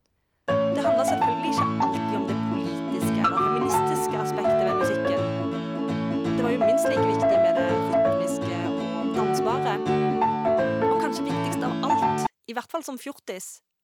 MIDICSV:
0, 0, Header, 1, 3, 480
1, 0, Start_track
1, 0, Key_signature, 3, "major"
1, 0, Tempo, 360360
1, 643, Time_signature, 4, 2, 24, 8
1, 16340, End_track
2, 0, Start_track
2, 0, Title_t, "Upright piano"
2, 0, Program_c, 0, 0
2, 643, Note_on_c, 0, 73, 96
2, 1109, Note_off_c, 0, 73, 0
2, 1121, Note_on_c, 0, 76, 80
2, 1425, Note_off_c, 0, 76, 0
2, 1436, Note_on_c, 0, 78, 81
2, 1599, Note_off_c, 0, 78, 0
2, 1618, Note_on_c, 0, 81, 96
2, 2077, Note_off_c, 0, 81, 0
2, 2103, Note_on_c, 0, 85, 75
2, 2397, Note_off_c, 0, 85, 0
2, 2401, Note_on_c, 0, 81, 81
2, 3331, Note_off_c, 0, 81, 0
2, 4322, Note_on_c, 0, 88, 86
2, 4484, Note_off_c, 0, 88, 0
2, 4484, Note_on_c, 0, 86, 88
2, 4788, Note_off_c, 0, 86, 0
2, 4813, Note_on_c, 0, 84, 85
2, 4922, Note_on_c, 0, 80, 62
2, 4961, Note_off_c, 0, 80, 0
2, 4969, Note_off_c, 0, 84, 0
2, 4979, Note_on_c, 0, 81, 90
2, 5905, Note_off_c, 0, 81, 0
2, 5917, Note_on_c, 0, 76, 83
2, 6225, Note_off_c, 0, 76, 0
2, 6240, Note_on_c, 0, 74, 83
2, 6402, Note_on_c, 0, 72, 95
2, 6403, Note_off_c, 0, 74, 0
2, 6708, Note_off_c, 0, 72, 0
2, 6721, Note_on_c, 0, 73, 97
2, 8118, Note_off_c, 0, 73, 0
2, 8805, Note_on_c, 0, 76, 89
2, 9109, Note_off_c, 0, 76, 0
2, 9119, Note_on_c, 0, 72, 85
2, 9280, Note_on_c, 0, 69, 89
2, 9283, Note_off_c, 0, 72, 0
2, 9586, Note_off_c, 0, 69, 0
2, 9620, Note_on_c, 0, 76, 86
2, 9720, Note_on_c, 0, 75, 62
2, 9760, Note_off_c, 0, 75, 0
2, 9760, Note_off_c, 0, 76, 0
2, 9780, Note_on_c, 0, 76, 87
2, 10076, Note_off_c, 0, 76, 0
2, 10079, Note_on_c, 0, 72, 79
2, 10243, Note_off_c, 0, 72, 0
2, 10246, Note_on_c, 0, 69, 75
2, 10549, Note_off_c, 0, 69, 0
2, 10562, Note_on_c, 0, 76, 86
2, 10719, Note_on_c, 0, 73, 89
2, 10724, Note_off_c, 0, 76, 0
2, 12119, Note_off_c, 0, 73, 0
2, 13605, Note_on_c, 0, 81, 89
2, 13908, Note_off_c, 0, 81, 0
2, 13917, Note_on_c, 0, 76, 79
2, 14080, Note_off_c, 0, 76, 0
2, 14095, Note_on_c, 0, 72, 85
2, 14393, Note_off_c, 0, 72, 0
2, 14406, Note_on_c, 0, 69, 95
2, 15333, Note_off_c, 0, 69, 0
2, 15847, Note_on_c, 0, 81, 90
2, 15997, Note_off_c, 0, 81, 0
2, 16017, Note_on_c, 0, 81, 88
2, 16297, Note_off_c, 0, 81, 0
2, 16340, End_track
3, 0, Start_track
3, 0, Title_t, "Steel-string acoustic guitar"
3, 0, Program_c, 1, 25
3, 633, Note_on_c, 1, 45, 73
3, 643, Note_on_c, 1, 52, 72
3, 655, Note_on_c, 1, 57, 82
3, 662, Note_on_c, 1, 61, 75
3, 665, Note_on_c, 1, 64, 76
3, 938, Note_off_c, 1, 64, 0
3, 951, Note_off_c, 1, 45, 0
3, 954, Note_on_c, 1, 64, 50
3, 955, Note_off_c, 1, 52, 0
3, 957, Note_off_c, 1, 61, 0
3, 961, Note_off_c, 1, 57, 0
3, 972, Note_on_c, 1, 61, 45
3, 995, Note_on_c, 1, 57, 40
3, 1113, Note_on_c, 1, 45, 69
3, 1116, Note_off_c, 1, 57, 0
3, 1121, Note_on_c, 1, 52, 72
3, 1122, Note_off_c, 1, 61, 0
3, 1123, Note_off_c, 1, 64, 0
3, 1132, Note_on_c, 1, 57, 81
3, 1138, Note_on_c, 1, 61, 80
3, 1142, Note_on_c, 1, 64, 83
3, 1409, Note_off_c, 1, 64, 0
3, 1425, Note_on_c, 1, 64, 55
3, 1428, Note_off_c, 1, 61, 0
3, 1431, Note_off_c, 1, 45, 0
3, 1435, Note_off_c, 1, 52, 0
3, 1440, Note_off_c, 1, 57, 0
3, 1444, Note_on_c, 1, 61, 47
3, 1465, Note_on_c, 1, 57, 42
3, 1589, Note_on_c, 1, 52, 59
3, 1593, Note_off_c, 1, 57, 0
3, 1599, Note_off_c, 1, 64, 0
3, 1604, Note_off_c, 1, 61, 0
3, 1609, Note_on_c, 1, 57, 62
3, 1620, Note_on_c, 1, 61, 66
3, 1634, Note_on_c, 1, 64, 69
3, 1891, Note_off_c, 1, 64, 0
3, 1907, Note_on_c, 1, 64, 51
3, 1909, Note_off_c, 1, 52, 0
3, 1919, Note_off_c, 1, 57, 0
3, 1921, Note_off_c, 1, 61, 0
3, 1937, Note_on_c, 1, 61, 51
3, 1949, Note_on_c, 1, 57, 46
3, 2070, Note_on_c, 1, 45, 86
3, 2071, Note_off_c, 1, 57, 0
3, 2080, Note_off_c, 1, 64, 0
3, 2080, Note_on_c, 1, 52, 86
3, 2081, Note_off_c, 1, 61, 0
3, 2087, Note_on_c, 1, 57, 76
3, 2097, Note_on_c, 1, 61, 87
3, 2107, Note_on_c, 1, 64, 92
3, 2381, Note_off_c, 1, 64, 0
3, 2390, Note_off_c, 1, 45, 0
3, 2394, Note_off_c, 1, 52, 0
3, 2397, Note_on_c, 1, 64, 56
3, 2398, Note_off_c, 1, 57, 0
3, 2403, Note_off_c, 1, 61, 0
3, 2417, Note_on_c, 1, 61, 50
3, 2440, Note_on_c, 1, 57, 45
3, 2560, Note_off_c, 1, 57, 0
3, 2560, Note_on_c, 1, 45, 75
3, 2564, Note_off_c, 1, 61, 0
3, 2566, Note_off_c, 1, 64, 0
3, 2573, Note_on_c, 1, 52, 70
3, 2576, Note_on_c, 1, 57, 81
3, 2580, Note_on_c, 1, 61, 73
3, 2593, Note_on_c, 1, 64, 83
3, 2848, Note_off_c, 1, 64, 0
3, 2864, Note_on_c, 1, 64, 49
3, 2868, Note_off_c, 1, 61, 0
3, 2875, Note_off_c, 1, 45, 0
3, 2881, Note_off_c, 1, 52, 0
3, 2882, Note_off_c, 1, 57, 0
3, 2884, Note_on_c, 1, 61, 49
3, 2902, Note_on_c, 1, 57, 39
3, 3028, Note_off_c, 1, 57, 0
3, 3028, Note_on_c, 1, 45, 76
3, 3035, Note_off_c, 1, 61, 0
3, 3036, Note_on_c, 1, 52, 87
3, 3039, Note_off_c, 1, 64, 0
3, 3044, Note_on_c, 1, 57, 86
3, 3051, Note_on_c, 1, 61, 86
3, 3053, Note_on_c, 1, 64, 92
3, 3330, Note_off_c, 1, 64, 0
3, 3346, Note_on_c, 1, 64, 62
3, 3349, Note_off_c, 1, 45, 0
3, 3352, Note_off_c, 1, 61, 0
3, 3353, Note_off_c, 1, 52, 0
3, 3357, Note_off_c, 1, 57, 0
3, 3368, Note_on_c, 1, 61, 51
3, 3385, Note_on_c, 1, 57, 48
3, 3516, Note_off_c, 1, 57, 0
3, 3516, Note_on_c, 1, 52, 66
3, 3520, Note_off_c, 1, 64, 0
3, 3531, Note_off_c, 1, 61, 0
3, 3532, Note_on_c, 1, 57, 73
3, 3549, Note_on_c, 1, 61, 76
3, 3556, Note_on_c, 1, 64, 71
3, 3818, Note_off_c, 1, 64, 0
3, 3833, Note_off_c, 1, 52, 0
3, 3834, Note_on_c, 1, 64, 57
3, 3839, Note_off_c, 1, 61, 0
3, 3841, Note_off_c, 1, 57, 0
3, 3855, Note_on_c, 1, 61, 53
3, 3872, Note_on_c, 1, 57, 52
3, 4004, Note_off_c, 1, 64, 0
3, 4004, Note_on_c, 1, 45, 88
3, 4005, Note_off_c, 1, 57, 0
3, 4011, Note_off_c, 1, 61, 0
3, 4017, Note_on_c, 1, 52, 99
3, 4021, Note_on_c, 1, 57, 99
3, 4027, Note_on_c, 1, 61, 89
3, 4033, Note_on_c, 1, 64, 103
3, 4296, Note_off_c, 1, 64, 0
3, 4312, Note_on_c, 1, 64, 59
3, 4317, Note_off_c, 1, 45, 0
3, 4317, Note_off_c, 1, 61, 0
3, 4324, Note_off_c, 1, 52, 0
3, 4326, Note_off_c, 1, 57, 0
3, 4333, Note_on_c, 1, 61, 48
3, 4352, Note_on_c, 1, 57, 46
3, 4472, Note_off_c, 1, 57, 0
3, 4473, Note_on_c, 1, 50, 74
3, 4483, Note_off_c, 1, 64, 0
3, 4488, Note_on_c, 1, 57, 78
3, 4494, Note_off_c, 1, 61, 0
3, 4500, Note_on_c, 1, 62, 73
3, 4507, Note_on_c, 1, 66, 82
3, 4776, Note_off_c, 1, 66, 0
3, 4792, Note_off_c, 1, 50, 0
3, 4792, Note_on_c, 1, 66, 47
3, 4799, Note_off_c, 1, 57, 0
3, 4799, Note_off_c, 1, 62, 0
3, 4815, Note_on_c, 1, 62, 43
3, 4831, Note_on_c, 1, 57, 42
3, 4946, Note_on_c, 1, 50, 78
3, 4949, Note_off_c, 1, 57, 0
3, 4955, Note_off_c, 1, 62, 0
3, 4964, Note_off_c, 1, 66, 0
3, 4965, Note_on_c, 1, 57, 82
3, 4971, Note_on_c, 1, 62, 75
3, 4978, Note_on_c, 1, 66, 82
3, 5248, Note_off_c, 1, 66, 0
3, 5264, Note_on_c, 1, 66, 54
3, 5269, Note_off_c, 1, 50, 0
3, 5269, Note_off_c, 1, 62, 0
3, 5278, Note_off_c, 1, 57, 0
3, 5285, Note_on_c, 1, 62, 52
3, 5308, Note_on_c, 1, 57, 43
3, 5440, Note_off_c, 1, 66, 0
3, 5443, Note_on_c, 1, 50, 62
3, 5444, Note_off_c, 1, 57, 0
3, 5450, Note_off_c, 1, 62, 0
3, 5460, Note_on_c, 1, 57, 63
3, 5475, Note_on_c, 1, 62, 67
3, 5486, Note_on_c, 1, 66, 66
3, 5739, Note_off_c, 1, 66, 0
3, 5755, Note_on_c, 1, 66, 58
3, 5757, Note_off_c, 1, 50, 0
3, 5760, Note_off_c, 1, 62, 0
3, 5766, Note_off_c, 1, 57, 0
3, 5776, Note_on_c, 1, 62, 58
3, 5796, Note_on_c, 1, 57, 48
3, 5909, Note_off_c, 1, 57, 0
3, 5917, Note_off_c, 1, 62, 0
3, 5918, Note_on_c, 1, 50, 81
3, 5925, Note_on_c, 1, 57, 89
3, 5926, Note_off_c, 1, 66, 0
3, 5933, Note_on_c, 1, 62, 83
3, 5946, Note_on_c, 1, 66, 91
3, 6216, Note_off_c, 1, 66, 0
3, 6232, Note_on_c, 1, 66, 61
3, 6235, Note_off_c, 1, 50, 0
3, 6239, Note_off_c, 1, 57, 0
3, 6242, Note_off_c, 1, 62, 0
3, 6260, Note_on_c, 1, 62, 51
3, 6273, Note_on_c, 1, 57, 47
3, 6401, Note_off_c, 1, 57, 0
3, 6402, Note_on_c, 1, 45, 75
3, 6405, Note_off_c, 1, 66, 0
3, 6411, Note_on_c, 1, 52, 73
3, 6417, Note_on_c, 1, 57, 76
3, 6418, Note_off_c, 1, 62, 0
3, 6424, Note_on_c, 1, 61, 76
3, 6430, Note_on_c, 1, 64, 77
3, 6706, Note_off_c, 1, 64, 0
3, 6717, Note_off_c, 1, 45, 0
3, 6722, Note_off_c, 1, 52, 0
3, 6722, Note_on_c, 1, 64, 55
3, 6725, Note_off_c, 1, 57, 0
3, 6728, Note_off_c, 1, 61, 0
3, 6742, Note_on_c, 1, 61, 45
3, 6761, Note_on_c, 1, 57, 42
3, 6879, Note_off_c, 1, 57, 0
3, 6880, Note_on_c, 1, 45, 83
3, 6883, Note_off_c, 1, 61, 0
3, 6887, Note_on_c, 1, 52, 81
3, 6890, Note_off_c, 1, 64, 0
3, 6895, Note_on_c, 1, 57, 77
3, 6899, Note_on_c, 1, 61, 81
3, 6908, Note_on_c, 1, 64, 88
3, 7178, Note_off_c, 1, 64, 0
3, 7194, Note_on_c, 1, 64, 52
3, 7196, Note_off_c, 1, 45, 0
3, 7200, Note_off_c, 1, 52, 0
3, 7204, Note_off_c, 1, 57, 0
3, 7206, Note_off_c, 1, 61, 0
3, 7220, Note_on_c, 1, 61, 49
3, 7234, Note_on_c, 1, 57, 44
3, 7344, Note_off_c, 1, 57, 0
3, 7345, Note_on_c, 1, 52, 70
3, 7360, Note_off_c, 1, 61, 0
3, 7360, Note_on_c, 1, 57, 74
3, 7366, Note_off_c, 1, 64, 0
3, 7376, Note_on_c, 1, 61, 72
3, 7389, Note_on_c, 1, 64, 73
3, 7646, Note_off_c, 1, 64, 0
3, 7662, Note_on_c, 1, 64, 61
3, 7669, Note_off_c, 1, 52, 0
3, 7672, Note_off_c, 1, 61, 0
3, 7676, Note_off_c, 1, 57, 0
3, 7688, Note_on_c, 1, 61, 51
3, 7707, Note_on_c, 1, 57, 46
3, 7828, Note_off_c, 1, 57, 0
3, 7828, Note_on_c, 1, 45, 87
3, 7837, Note_off_c, 1, 61, 0
3, 7837, Note_on_c, 1, 52, 92
3, 7839, Note_off_c, 1, 64, 0
3, 7844, Note_on_c, 1, 57, 92
3, 7853, Note_on_c, 1, 61, 101
3, 7857, Note_on_c, 1, 64, 89
3, 8117, Note_off_c, 1, 64, 0
3, 8133, Note_on_c, 1, 64, 60
3, 8137, Note_off_c, 1, 61, 0
3, 8150, Note_off_c, 1, 45, 0
3, 8153, Note_on_c, 1, 61, 57
3, 8154, Note_off_c, 1, 57, 0
3, 8155, Note_off_c, 1, 52, 0
3, 8170, Note_on_c, 1, 57, 53
3, 8309, Note_off_c, 1, 57, 0
3, 8314, Note_on_c, 1, 45, 80
3, 8315, Note_off_c, 1, 64, 0
3, 8318, Note_off_c, 1, 61, 0
3, 8318, Note_on_c, 1, 52, 84
3, 8325, Note_on_c, 1, 57, 82
3, 8334, Note_on_c, 1, 61, 87
3, 8341, Note_on_c, 1, 64, 90
3, 8611, Note_off_c, 1, 64, 0
3, 8627, Note_on_c, 1, 64, 57
3, 8631, Note_off_c, 1, 61, 0
3, 8633, Note_off_c, 1, 45, 0
3, 8635, Note_off_c, 1, 52, 0
3, 8638, Note_off_c, 1, 57, 0
3, 8647, Note_on_c, 1, 61, 52
3, 8665, Note_on_c, 1, 57, 42
3, 8792, Note_off_c, 1, 57, 0
3, 8795, Note_on_c, 1, 52, 59
3, 8802, Note_off_c, 1, 64, 0
3, 8803, Note_off_c, 1, 61, 0
3, 8808, Note_on_c, 1, 57, 57
3, 8819, Note_on_c, 1, 61, 68
3, 8836, Note_on_c, 1, 64, 66
3, 9085, Note_off_c, 1, 64, 0
3, 9101, Note_on_c, 1, 64, 55
3, 9111, Note_off_c, 1, 61, 0
3, 9113, Note_off_c, 1, 52, 0
3, 9120, Note_off_c, 1, 57, 0
3, 9127, Note_on_c, 1, 61, 48
3, 9145, Note_on_c, 1, 57, 43
3, 9260, Note_on_c, 1, 45, 84
3, 9264, Note_off_c, 1, 57, 0
3, 9272, Note_off_c, 1, 61, 0
3, 9272, Note_on_c, 1, 52, 75
3, 9275, Note_off_c, 1, 64, 0
3, 9280, Note_on_c, 1, 57, 83
3, 9288, Note_on_c, 1, 61, 94
3, 9291, Note_on_c, 1, 64, 86
3, 9569, Note_off_c, 1, 64, 0
3, 9585, Note_on_c, 1, 64, 56
3, 9586, Note_off_c, 1, 45, 0
3, 9589, Note_off_c, 1, 61, 0
3, 9592, Note_off_c, 1, 52, 0
3, 9596, Note_off_c, 1, 57, 0
3, 9605, Note_on_c, 1, 61, 51
3, 9621, Note_on_c, 1, 57, 49
3, 9742, Note_on_c, 1, 52, 63
3, 9746, Note_off_c, 1, 57, 0
3, 9758, Note_off_c, 1, 61, 0
3, 9761, Note_off_c, 1, 64, 0
3, 9762, Note_on_c, 1, 57, 59
3, 9774, Note_on_c, 1, 61, 63
3, 9790, Note_on_c, 1, 64, 74
3, 10040, Note_off_c, 1, 64, 0
3, 10056, Note_on_c, 1, 64, 57
3, 10060, Note_off_c, 1, 61, 0
3, 10067, Note_off_c, 1, 52, 0
3, 10076, Note_on_c, 1, 61, 54
3, 10077, Note_off_c, 1, 57, 0
3, 10093, Note_on_c, 1, 57, 50
3, 10223, Note_on_c, 1, 45, 71
3, 10226, Note_off_c, 1, 57, 0
3, 10233, Note_off_c, 1, 61, 0
3, 10236, Note_off_c, 1, 64, 0
3, 10238, Note_on_c, 1, 52, 78
3, 10242, Note_on_c, 1, 57, 80
3, 10249, Note_on_c, 1, 61, 87
3, 10252, Note_on_c, 1, 64, 82
3, 10518, Note_off_c, 1, 64, 0
3, 10534, Note_on_c, 1, 64, 52
3, 10544, Note_off_c, 1, 61, 0
3, 10547, Note_off_c, 1, 45, 0
3, 10555, Note_off_c, 1, 52, 0
3, 10557, Note_off_c, 1, 57, 0
3, 10560, Note_on_c, 1, 61, 51
3, 10582, Note_on_c, 1, 57, 41
3, 10708, Note_off_c, 1, 57, 0
3, 10712, Note_on_c, 1, 52, 62
3, 10715, Note_off_c, 1, 64, 0
3, 10720, Note_off_c, 1, 61, 0
3, 10724, Note_on_c, 1, 57, 59
3, 10736, Note_on_c, 1, 61, 64
3, 10748, Note_on_c, 1, 64, 70
3, 11000, Note_off_c, 1, 64, 0
3, 11016, Note_on_c, 1, 64, 48
3, 11026, Note_off_c, 1, 61, 0
3, 11032, Note_off_c, 1, 52, 0
3, 11037, Note_off_c, 1, 57, 0
3, 11042, Note_on_c, 1, 61, 49
3, 11057, Note_on_c, 1, 57, 48
3, 11196, Note_off_c, 1, 64, 0
3, 11199, Note_off_c, 1, 57, 0
3, 11202, Note_off_c, 1, 61, 0
3, 11202, Note_on_c, 1, 45, 78
3, 11206, Note_on_c, 1, 52, 76
3, 11215, Note_on_c, 1, 57, 82
3, 11218, Note_on_c, 1, 61, 92
3, 11228, Note_on_c, 1, 64, 82
3, 11492, Note_off_c, 1, 64, 0
3, 11508, Note_on_c, 1, 64, 68
3, 11515, Note_off_c, 1, 61, 0
3, 11516, Note_off_c, 1, 45, 0
3, 11518, Note_off_c, 1, 52, 0
3, 11523, Note_off_c, 1, 57, 0
3, 11531, Note_on_c, 1, 61, 54
3, 11551, Note_on_c, 1, 57, 47
3, 11679, Note_off_c, 1, 57, 0
3, 11679, Note_on_c, 1, 52, 70
3, 11682, Note_off_c, 1, 64, 0
3, 11693, Note_off_c, 1, 61, 0
3, 11695, Note_on_c, 1, 57, 70
3, 11711, Note_on_c, 1, 61, 78
3, 11723, Note_on_c, 1, 64, 87
3, 11974, Note_off_c, 1, 64, 0
3, 11990, Note_on_c, 1, 64, 65
3, 11995, Note_off_c, 1, 52, 0
3, 11999, Note_off_c, 1, 61, 0
3, 12003, Note_off_c, 1, 57, 0
3, 12015, Note_on_c, 1, 61, 59
3, 12033, Note_on_c, 1, 57, 49
3, 12161, Note_off_c, 1, 57, 0
3, 12162, Note_off_c, 1, 64, 0
3, 12169, Note_on_c, 1, 50, 85
3, 12175, Note_off_c, 1, 61, 0
3, 12177, Note_on_c, 1, 57, 94
3, 12183, Note_on_c, 1, 62, 88
3, 12196, Note_on_c, 1, 66, 93
3, 12454, Note_off_c, 1, 66, 0
3, 12470, Note_on_c, 1, 66, 58
3, 12479, Note_off_c, 1, 50, 0
3, 12479, Note_off_c, 1, 62, 0
3, 12483, Note_off_c, 1, 57, 0
3, 12495, Note_on_c, 1, 62, 50
3, 12507, Note_on_c, 1, 57, 47
3, 12625, Note_off_c, 1, 57, 0
3, 12627, Note_on_c, 1, 50, 65
3, 12640, Note_off_c, 1, 62, 0
3, 12641, Note_on_c, 1, 57, 67
3, 12642, Note_off_c, 1, 66, 0
3, 12656, Note_on_c, 1, 62, 78
3, 12668, Note_on_c, 1, 66, 79
3, 12938, Note_off_c, 1, 66, 0
3, 12948, Note_off_c, 1, 50, 0
3, 12954, Note_on_c, 1, 66, 58
3, 12955, Note_off_c, 1, 57, 0
3, 12960, Note_off_c, 1, 62, 0
3, 12976, Note_on_c, 1, 62, 54
3, 12996, Note_on_c, 1, 57, 52
3, 13123, Note_off_c, 1, 57, 0
3, 13124, Note_off_c, 1, 66, 0
3, 13127, Note_on_c, 1, 50, 99
3, 13135, Note_off_c, 1, 62, 0
3, 13139, Note_on_c, 1, 57, 90
3, 13149, Note_on_c, 1, 62, 98
3, 13157, Note_on_c, 1, 66, 110
3, 13422, Note_off_c, 1, 66, 0
3, 13438, Note_off_c, 1, 50, 0
3, 13438, Note_on_c, 1, 66, 58
3, 13442, Note_off_c, 1, 62, 0
3, 13444, Note_off_c, 1, 57, 0
3, 13458, Note_on_c, 1, 62, 51
3, 13477, Note_on_c, 1, 57, 49
3, 13603, Note_on_c, 1, 50, 61
3, 13605, Note_off_c, 1, 57, 0
3, 13606, Note_off_c, 1, 66, 0
3, 13613, Note_off_c, 1, 62, 0
3, 13621, Note_on_c, 1, 57, 70
3, 13629, Note_on_c, 1, 62, 73
3, 13639, Note_on_c, 1, 66, 68
3, 13899, Note_off_c, 1, 66, 0
3, 13915, Note_on_c, 1, 66, 63
3, 13916, Note_off_c, 1, 50, 0
3, 13923, Note_off_c, 1, 62, 0
3, 13925, Note_off_c, 1, 57, 0
3, 13939, Note_on_c, 1, 62, 52
3, 13954, Note_on_c, 1, 57, 47
3, 14081, Note_on_c, 1, 45, 71
3, 14084, Note_off_c, 1, 57, 0
3, 14085, Note_off_c, 1, 66, 0
3, 14090, Note_on_c, 1, 52, 75
3, 14097, Note_off_c, 1, 62, 0
3, 14100, Note_on_c, 1, 57, 87
3, 14107, Note_on_c, 1, 61, 77
3, 14114, Note_on_c, 1, 64, 84
3, 14378, Note_off_c, 1, 64, 0
3, 14394, Note_on_c, 1, 64, 52
3, 14395, Note_off_c, 1, 45, 0
3, 14395, Note_off_c, 1, 61, 0
3, 14399, Note_off_c, 1, 52, 0
3, 14405, Note_off_c, 1, 57, 0
3, 14411, Note_on_c, 1, 61, 46
3, 14429, Note_on_c, 1, 57, 44
3, 14560, Note_on_c, 1, 52, 57
3, 14563, Note_off_c, 1, 57, 0
3, 14564, Note_off_c, 1, 64, 0
3, 14573, Note_off_c, 1, 61, 0
3, 14579, Note_on_c, 1, 57, 63
3, 14588, Note_on_c, 1, 61, 66
3, 14599, Note_on_c, 1, 64, 67
3, 14849, Note_off_c, 1, 64, 0
3, 14865, Note_on_c, 1, 64, 58
3, 14872, Note_off_c, 1, 61, 0
3, 14875, Note_off_c, 1, 52, 0
3, 14884, Note_off_c, 1, 57, 0
3, 14888, Note_on_c, 1, 61, 51
3, 14904, Note_on_c, 1, 57, 46
3, 15034, Note_off_c, 1, 57, 0
3, 15036, Note_on_c, 1, 45, 85
3, 15039, Note_off_c, 1, 64, 0
3, 15042, Note_off_c, 1, 61, 0
3, 15043, Note_on_c, 1, 52, 95
3, 15050, Note_on_c, 1, 57, 102
3, 15058, Note_on_c, 1, 61, 104
3, 15069, Note_on_c, 1, 64, 105
3, 15328, Note_off_c, 1, 64, 0
3, 15344, Note_on_c, 1, 64, 60
3, 15348, Note_off_c, 1, 61, 0
3, 15353, Note_off_c, 1, 45, 0
3, 15356, Note_off_c, 1, 52, 0
3, 15360, Note_off_c, 1, 57, 0
3, 15364, Note_on_c, 1, 61, 55
3, 15384, Note_on_c, 1, 57, 48
3, 15510, Note_on_c, 1, 52, 67
3, 15512, Note_off_c, 1, 57, 0
3, 15519, Note_off_c, 1, 64, 0
3, 15520, Note_off_c, 1, 61, 0
3, 15528, Note_on_c, 1, 57, 70
3, 15536, Note_on_c, 1, 61, 72
3, 15554, Note_on_c, 1, 64, 78
3, 15804, Note_off_c, 1, 64, 0
3, 15820, Note_on_c, 1, 64, 56
3, 15830, Note_off_c, 1, 52, 0
3, 15831, Note_off_c, 1, 61, 0
3, 15839, Note_off_c, 1, 57, 0
3, 15847, Note_on_c, 1, 61, 50
3, 15863, Note_on_c, 1, 57, 45
3, 15988, Note_off_c, 1, 57, 0
3, 15990, Note_on_c, 1, 50, 73
3, 15997, Note_off_c, 1, 64, 0
3, 16004, Note_on_c, 1, 57, 85
3, 16006, Note_off_c, 1, 61, 0
3, 16011, Note_on_c, 1, 62, 79
3, 16018, Note_on_c, 1, 66, 80
3, 16290, Note_off_c, 1, 66, 0
3, 16310, Note_off_c, 1, 50, 0
3, 16313, Note_off_c, 1, 62, 0
3, 16317, Note_off_c, 1, 57, 0
3, 16340, End_track
0, 0, End_of_file